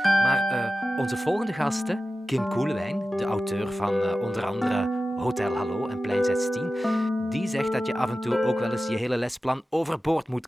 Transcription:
\new Staff \with { instrumentName = "Handbells" } { \time 3/4 \key g \major \tempo 4 = 81 << { <g'' g'''>2~ <g'' g'''>8 r8 | r2. | r2. | r2. | } \\ { g4 b4 a4 | g4 g'4 <g' b'>4 | b4 g'4 <g' b'>4 | a4 a'4 <a' c''>4 | } >> }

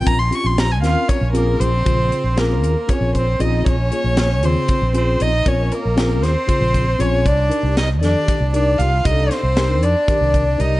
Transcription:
<<
  \new Staff \with { instrumentName = "Violin" } { \time 7/8 \key bes \dorian \tempo 4 = 117 bes''16 c'''16 des'''16 c'''16 bes''16 aes''16 f''8 des''8 bes'8 c''8~ | c''4 bes'4 des''8 c''8 ees''8 | des''4. c''4 c''8 ees''8 | des''8 bes'4 c''4. des''8 |
d''4 ees''8 d''4 d''8 f''8 | ees''8 c''4 d''4. ees''8 | }
  \new Staff \with { instrumentName = "Tine electric piano" } { \time 7/8 \key bes \dorian <c' des' f' bes'>8 <c' des' f' g'>8 r8 <c' des' f' bes'>8 r8 <c' des' f' aes'>8 r8 | <des c' f' aes'>8 r8 <c' des' f' aes'>8 r8 <c' des' f' aes'>8 r8 <c' des' f' aes'>8 | r8 <bes des' f' aes'>8 r8 <des c' f' aes'>8 r8 <c' des' f' aes'>8 r8 | <c' des' f' bes'>8 r8 <c' des' f' aes'>8 r8 <des c' f' aes'>8 r8 <c' des' f' aes'>8 |
r8 <d' ees' g' bes'>8 r8 <ees d' g' a'>8 r8 <d' ees' g' bes'>8 r8 | <d' ees' g' a'>8 r8 <d' ees' g' bes'>8 r8 <ees d' g' bes'>8 r8 <d' ees' g' bes'>8 | }
  \new Staff \with { instrumentName = "Tenor saxophone" } { \time 7/8 \key bes \dorian r4. f'8 des'8 bes8 c'8~ | c'4 bes4 des'8 c'8 ees'8 | des'4. c'4 c'8 ees'8 | des'8 bes4 c'4. des'8 |
d'4 ees'8 d'4 d'8 f'8 | ees'8 c'4 d'4. ees'8 | }
  \new Staff \with { instrumentName = "Fretless electric bass" } { \clef bass \time 7/8 \key bes \dorian bes,,8 r16 bes,,8. ees,16 r8 bes,,8. bes,,8 | bes,,8 r16 bes,,8. ees,16 r8 bes,,8. bes,,8 | bes,,8 r16 bes,,8. ees,16 r8 bes,,8. bes,,8 | bes,,8 r16 bes,,8. ees,16 r8 bes,,8. bes,,8 |
c,8 r16 c,8. f,16 r8 c,8. c,8 | c,8 r16 c,8. f,16 r8 c,8. c,8 | }
  \new DrumStaff \with { instrumentName = "Drums" } \drummode { \time 7/8 <hh bd>8 hh8 <hh sn>8 <hh sn>8 <hh bd>8 hh8 hh8 | <hh bd>8 hh8 <hh sn>8 hh8 <hh bd>8 <hh bd>8 hh8 | <hh bd>8 hh8 <hh sn>8 hh8 <hh bd>8 hh8 hh8 | <hh bd>8 hh8 <hh sn>8 <hh sn>8 <hh bd>8 <hh bd>8 hh8 |
<hh bd>8 hh8 <hh sn>8 <hh sn>8 <hh bd>8 hh8 hh8 | <hh bd>8 <hh sn>8 <hh sn>8 hh8 <hh bd>8 <hh bd>8 hh8 | }
>>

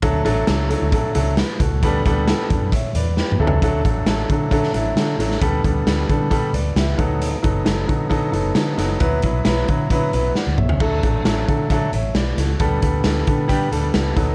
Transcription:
<<
  \new Staff \with { instrumentName = "Grand piano" } { \time 4/4 \key d \major \tempo 4 = 134 << { r2. b'8 <fis' a'>8~ | <fis' a'>8 r4. <cis'' e''>8 <b' d''>8 <g' b'>4 | r1 | r2 r8 <b' d''>8 <g' b' e''>8 fis''8 |
r1 | r2. <d'' fis''>8 <cis'' e''>8~ | <cis'' e''>8 r2 <cis'' e''>8 <b' d''>8 <fis' a'>8~ | <fis' a'>8 r2. r8 | } \\ { <fis a d' a'>8 <fis a d' a'>8 <fis a d' a'>8 <fis a d' a'>8 <fis a d' a'>8 <fis a d' a'>8 r4 | <g b d' a'>8 <g b d' a'>8 <g b d' a'>8 <g b d' a'>8 r4. <fis a d' a'>8 | <fis a d' a'>8 <fis a d' a'>8 <fis a d' a'>8 <fis a d' a'>8 <fis a d' a'>8 <fis a d' e'>8 <fis a d' a'>8 <fis a d' a'>8 | <g b d' a'>8 <g b d' a'>8 <g b d' a'>8 <g b d' a'>8 <g b d' a'>8 r4 <fis b dis' a'>8~ |
<fis b dis' a'>8 <fis b dis' a'>8 <fis b dis' a'>8 <fis b dis' a'>8 <fis b dis' a'>8 <fis b dis' a'>8 <fis b dis' a'>8 <fis b dis' a'>8 | <fis b e' b'>8 <fis b e' b'>8 <fis b e' b'>8 <fis b e' b'>8 <fis b e' b'>8 <fis b e' b'>8 r4 | <fis a d' a'>8 <fis a d' a'>8 <fis a d' a'>8 <fis a d' a'>8 <fis a d' a'>8 r4. | <g b d' a'>8 <g b d' a'>8 <g b d' a'>8 <g b d' a'>8 <g b d' g'>8 <g b d' a'>8 <g b d' a'>8 <fis b dis' a'>8 | } >> }
  \new Staff \with { instrumentName = "Fingered electric bass" } { \clef bass \time 4/4 \key d \major d,8 a,,8 cis,8. d,16 r8 cis,8. r16 cis,16 cis,16 | d,8 d,8. r16 e,16 fis,16 r8 e,8. r16 d,16 cis,16 | d,8 a,,8 a,,8 d8 d8 a,,8 d8 a,,8 | d,8 d,8 d,8 d4 d,8 cis,8 d,8~ |
d,8 fis,,8 fis,,8 d8 d8 fis,,8 d8 fis,,8 | d,8 b,,8 b,,8 d8 d8 b,,8 r16 d,16 b,,16 cis,16 | d,8 a,,8 a,,8 d8 d8 a,,8 b,,8 cis,8 | d,8 d,8 d,8 d8 d8 d,8 cis,8 d,8 | }
  \new DrumStaff \with { instrumentName = "Drums" } \drummode { \time 4/4 <hh bd>8 hh8 <hh sn>8 hh8 <hh bd>8 hh8 <hh sn>8 <hh bd>8 | <hh bd>8 <hh bd>8 <hh sn>8 <hh bd>8 <hh bd>8 hh8 \tuplet 3/2 { sn8 toml8 tomfh8 } | <hh bd>8 <hh bd>8 <hh sn>8 <hh bd>8 <hh bd>16 sn16 hh8 <hh sn>8 <hh sn>16 sn16 | <hh bd>8 <hh bd>8 <hh sn>8 <hh bd>8 <hh bd>8 hh8 <hh sn>8 <hh bd>8 |
hh8 <hh bd>8 <hh sn>8 <hh bd>8 <hh bd>8 hh8 <hh sn>8 <hh sn>8 | <hh bd>8 <hh bd>8 <hh sn>8 <hh bd>8 <hh bd>8 hh8 sn8 toml16 tomfh16 | <cymc bd>8 <hh bd>8 <hh sn>8 <hh bd>8 <hh bd>8 hh8 <hh sn>8 <hh sn>8 | <hh bd>8 <hh bd>8 <hh sn>8 <hh bd>8 <hh bd>8 hh8 <hh sn>8 <hh bd sn>8 | }
>>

